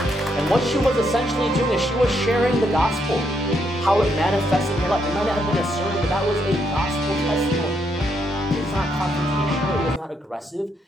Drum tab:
HH |o---o---o---o---|o---o---o---o---|o---o---o---o---|o---o---o---o---|
SD |----o-------o---|---oo----o--o---|----o-------o---|----o----o--o---|
T1 |----------------|----------------|----------------|----------------|
T2 |----------------|----------------|----------------|----------------|
FT |----------------|----------------|----------------|----------------|
BD |o-----o---------|o-----o---------|o-----o---------|o-----o---------|

HH |o---o---o-------|
SD |----o----o--o---|
T1 |-------------o--|
T2 |--------------o-|
FT |---------------o|
BD |o-----o---------|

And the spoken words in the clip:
and what she was essentially doing is she was sharing the gospel, how it manifested in her life. It might not have been a sermon, but that was a gospel testimony. It's not confrontational, it was not aggressive.